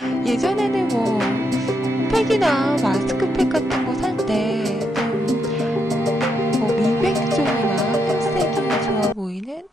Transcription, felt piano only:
0.00 0.28 C4 medium
0.00 0.12 E4 medium
0.00 0.43 G4 medium
0.12 0.27 E4 medium
0.28 0.43 C4 medium
0.43 0.53 G4 medium
0.59 0.68 C4 medium
0.75 0.90 E4 medium
0.91 1.06 C4 medium
1.06 1.21 G4 medium
1.22 1.37 C4 medium
1.37 1.53 E4 medium
1.53 1.68 C4 medium
1.69 1.78 G4 medium
1.85 2.00 C4 medium
2.00 2.15 E4 medium
2.16 2.31 C4 medium
2.32 2.47 G4 medium
2.47 2.62 C4 medium
2.63 2.78 E4 medium
2.78 2.93 C4 medium
2.94 3.03 G4 medium
3.09 3.18 C4 medium
3.24 3.40 E4 medium
3.40 3.55 C4 medium
3.55 3.71 G4 medium
3.71 3.87 C4 medium
3.87 4.02 E4 medium
4.03 4.18 C4 medium
4.18 4.28 G4 loud
4.34 4.49 A#3 medium
4.50 4.65 G4 medium
4.65 4.80 A#3 medium
4.81 4.96 A#4 medium
4.97 5.12 A#3 medium
5.12 5.28 G4 medium
5.29 5.43 A#3 medium
5.44 5.53 A#4 medium
5.60 5.75 A#3 medium
5.75 5.90 G4 medium
5.91 6.06 A#3 medium
6.06 6.21 A#4 medium
6.22 6.37 A#3 medium
6.38 6.53 G4 medium
6.53 6.68 A#3 medium
6.69 6.78 A#4 medium
6.84 6.99 A#3 medium
7.00 7.15 G4 medium
7.16 7.31 A#3 medium
7.31 7.45 A#4 medium
7.47 7.62 A#3 medium
7.63 7.78 G4 medium
7.78 7.93 A#3 medium
7.94 8.07 A#4 medium
8.09 8.24 A#3 medium
8.25 8.38 G4 medium
8.41 8.56 A#3 medium
8.57 8.70 G4 medium
8.73 8.88 A#3 medium
8.89 9.01 G4 medium
9.04 9.12 A#3 medium

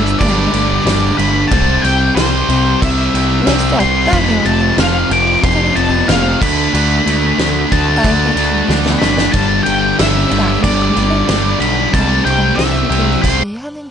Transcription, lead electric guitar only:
0.00 0.22 E5 medium
0.19 1.21 D5 medium
1.18 1.47 B5 loud
1.48 1.83 A5 loud
1.82 2.17 G5 medium
2.15 2.82 C5 medium
2.82 3.83 E5 medium
3.80 4.13 C6 loud
4.14 4.44 B5 loud
4.46 4.76 A5 medium
4.80 5.13 F5 medium
5.13 5.42 D6 loud
5.44 5.77 C6 loud
5.76 6.09 A5 medium
6.08 6.42 F5 loud
6.42 7.75 B5 loud
7.72 9.06 A5 loud
8.99 9.33 B5 medium
9.32 9.63 A5 loud
9.63 9.95 G5 medium
9.99 10.62 E5 medium
10.63 11.63 D5 medium
11.60 11.94 B5 medium
11.93 12.23 A5 loud
12.25 12.59 G5 medium
12.56 13.24 E5 medium
13.22 13.44 C6 medium

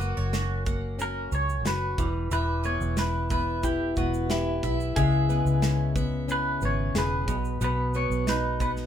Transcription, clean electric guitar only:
0.00 0.63 F#4 medium
1.02 1.34 A#4 loud
1.35 1.67 C#5 medium
1.67 2.32 B4 loud
2.33 2.65 B4 medium
2.66 2.98 C#5 medium
2.99 3.29 B4 medium
3.31 3.65 B4 medium
3.64 3.97 G4 medium
3.98 4.31 F#4 medium
4.31 4.76 E4 medium
4.96 5.91 G#4 medium
6.32 6.64 B4 loud
6.65 6.94 C#5 loud
6.98 7.63 B4 loud
7.64 7.94 B4 loud
7.96 8.26 C#5 medium
8.29 8.61 B4 medium
8.62 8.70 B4 medium

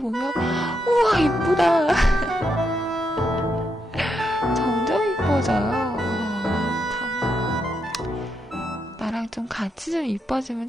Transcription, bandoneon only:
0.13 1.10 B4 medium
0.13 1.18 B5 medium
1.16 1.38 G4 medium
1.16 1.38 G5 medium
1.40 1.63 G4 medium
1.40 1.65 G5 medium
1.66 1.77 A4 medium
1.66 1.77 A5 medium
1.90 2.26 G4 medium
1.90 2.29 G5 medium
2.29 2.40 F#4 medium
2.29 2.40 F#5 medium
2.42 2.48 E4 medium
2.42 2.48 E5 medium
2.49 2.55 D5 medium
2.56 3.39 E4 medium
2.56 3.39 E5 medium
4.18 5.15 A4 medium
4.18 5.22 A5 medium
5.21 5.43 F#4 medium
5.21 5.43 F#5 medium
5.47 5.58 F#4 medium
5.47 5.58 F#5 medium
5.72 5.82 A4 medium
5.72 5.82 A5 medium
5.98 7.60 B4 medium
5.98 7.59 B5 medium
7.64 7.72 C6 medium
7.73 7.81 B5 medium
7.83 7.91 A5 medium
7.93 8.01 B5 medium
8.51 8.75 E6 medium

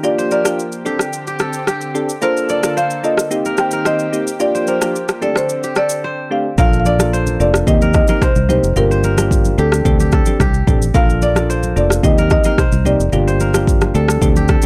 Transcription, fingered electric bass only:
6.58 7.36 A#1 loud
7.40 7.62 F1 medium
7.67 8.01 D#2 loud
8.36 8.58 C2 medium
8.63 8.74 F1 medium
8.76 9.54 G1 loud
9.58 9.81 D2 loud
9.85 10.19 D2 loud
10.40 10.62 C2 medium
10.67 10.90 A1 medium
10.94 11.72 A#1 loud
11.76 11.99 F1 medium
12.03 12.38 D#2 loud
12.72 12.95 C2 medium
13.00 13.10 F1 medium
13.13 13.90 G1 loud
13.95 14.17 D2 loud
14.22 14.56 D2 medium

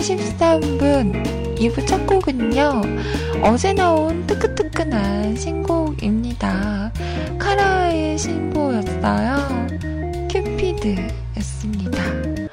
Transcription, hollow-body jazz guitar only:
0.18 0.29 F#3 medium
0.18 0.30 A#3 medium
0.18 0.30 E4 medium
0.18 0.30 G#4 medium
1.13 1.54 F#3 medium
1.13 1.55 A#3 medium
1.13 1.55 E4 medium
1.13 1.55 G#4 medium
1.89 2.06 G#3 medium
1.89 2.06 C#4 medium
1.89 2.07 D#4 medium
2.39 2.50 G#3 medium
2.39 2.51 C#4 medium
2.39 2.51 D#4 medium
2.83 3.00 F#3 medium
2.83 3.01 A#3 medium
2.83 3.01 D#4 medium
3.33 3.45 F3 medium
3.33 3.45 A3 medium
3.33 3.45 D#4 medium
3.33 3.46 F#4 medium
4.09 4.57 F3 soft
4.09 4.57 A#3 soft
4.09 4.57 D#4 soft
4.09 4.57 G#4 soft
4.92 5.03 F3 soft
4.92 5.04 A#3 medium
4.92 5.04 D#4 medium
4.92 5.04 G#4 medium
6.52 6.63 F3 medium
6.52 6.63 C4 medium
6.52 6.63 D#4 medium
7.15 7.26 F3 medium
7.15 7.27 C4 medium
7.15 7.27 D#4 medium
7.59 7.77 F3 medium
7.59 7.77 C4 soft
7.59 7.77 D#4 soft
8.23 8.55 D#3 medium
8.23 8.55 A#3 medium
8.23 8.55 C#4 medium
8.23 8.55 F#4 medium
8.86 9.04 F#3 medium
8.86 9.04 C4 medium
8.86 9.04 E4 medium
9.49 9.67 G#3 soft
9.49 9.67 C4 medium
9.49 9.67 F4 medium
10.45 10.62 A#3 soft
10.45 10.63 E4 soft
10.45 10.63 G#4 medium
10.96 11.07 A#3 medium
10.96 11.08 E4 medium
10.96 11.08 G#4 medium
12.04 12.22 F3 medium
12.04 12.22 A#3 medium
12.04 12.22 D#4 medium
12.04 12.22 G#4 medium

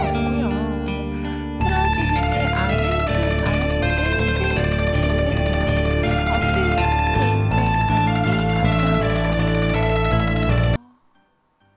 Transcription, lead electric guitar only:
1.61 1.69 A5 medium
1.69 1.76 A5 medium
1.77 1.85 A5 medium
1.85 1.93 A5 medium
1.93 2.01 A5 medium
2.02 2.09 A5 medium
2.09 2.18 A5 medium
2.16 2.23 F5 medium
2.23 2.32 F5 medium
2.32 2.40 F5 medium
2.41 2.47 F5 medium
2.48 2.56 F5 medium
2.57 2.64 F5 medium
2.65 2.70 F5 medium
2.70 2.78 E5 medium
2.79 2.84 E5 medium
2.85 2.92 E5 medium
2.92 3.00 E5 medium
3.00 3.07 E5 medium
3.08 3.15 D5 medium
3.15 3.23 D5 medium
3.23 3.31 D5 medium
3.31 3.39 D5 medium
3.39 3.46 D5 medium
3.47 3.54 D5 medium
3.55 3.62 D5 medium
3.62 3.70 D5 medium
3.71 3.79 D5 medium
3.83 3.90 C5 medium
3.90 3.98 C5 medium
3.98 4.05 C5 medium
4.06 4.12 C5 medium
4.13 4.19 C5 medium
4.19 4.27 C5 medium
4.28 4.36 C5 medium
4.36 4.44 C5 medium
4.44 4.51 C5 medium
4.51 4.59 C5 soft
4.56 4.64 D5 medium
4.65 4.72 D5 medium
4.72 4.79 D5 medium
4.79 4.87 D5 medium
4.88 4.95 D5 medium
4.96 5.03 D5 medium
5.03 5.10 D5 medium
5.10 5.18 D5 medium
5.19 5.27 D5 medium
5.31 5.37 D5 medium
5.37 5.45 D5 soft
5.47 5.53 D5 medium
5.54 5.61 D5 medium
5.61 5.69 D5 medium
5.69 5.77 D5 medium
5.77 5.85 D5 medium
5.86 5.91 D5 soft
5.91 5.99 D5 medium
6.03 6.11 F5 medium
6.11 6.19 F5 medium
6.19 6.27 F5 medium
6.27 6.35 F5 medium
6.35 6.42 F5 medium
6.43 6.49 F5 medium
6.49 6.56 F5 medium
6.56 6.64 F5 medium
6.64 6.72 F5 medium
6.72 6.80 F5 medium
6.77 6.84 A5 medium
6.85 6.92 A5 medium
6.92 6.99 A5 medium
6.99 7.07 A5 medium
7.07 7.14 A5 medium
7.14 7.22 A5 medium
7.22 7.30 A5 medium
7.52 7.58 A5 medium
7.58 7.66 A5 medium
7.67 7.74 A5 medium
7.75 7.81 A5 medium
7.81 7.89 A5 medium
7.89 7.96 A5 medium
7.97 8.05 A5 medium
8.07 8.16 F5 medium
8.16 8.24 F5 medium
8.24 8.32 F5 medium
8.33 8.39 F5 medium
8.40 8.48 F5 medium
8.50 8.56 F5 medium
8.56 8.65 F5 medium
8.66 8.72 E5 medium
8.73 8.79 E5 medium
8.80 8.87 E5 medium
8.87 8.95 E5 medium
8.95 9.03 E5 medium
9.03 9.10 D5 medium
9.10 9.16 D5 medium
9.17 9.24 D5 medium
9.25 9.33 D5 medium
9.33 9.40 D5 medium
9.40 9.47 D5 medium
9.48 9.55 D5 medium
9.55 9.62 D5 medium
9.63 9.70 D5 medium
9.70 9.74 D5 medium
9.75 9.82 E5 medium
9.83 9.90 E5 medium
9.90 9.96 E5 medium
9.97 10.04 E5 medium
10.05 10.11 E5 medium
10.12 10.19 E5 medium
10.20 10.28 E5 medium
10.28 10.36 E5 soft
10.37 10.43 E5 medium
10.43 10.50 E5 soft
10.51 10.58 D5 medium
10.58 10.64 D5 medium
10.64 10.72 D5 medium

